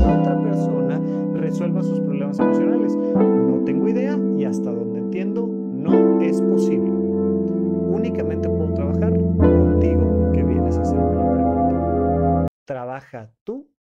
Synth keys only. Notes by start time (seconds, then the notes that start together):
0.04 E3 G3 C4 D4
0.09 B4
2.39 G#3 B3 D4 E4 B4
3.15 G3 B3 C4
3.19 E4 A4
5.88 G3 C4 E4 F4
5.93 A4
9.39 E2 G#3 C4 D4
9.43 F4 B4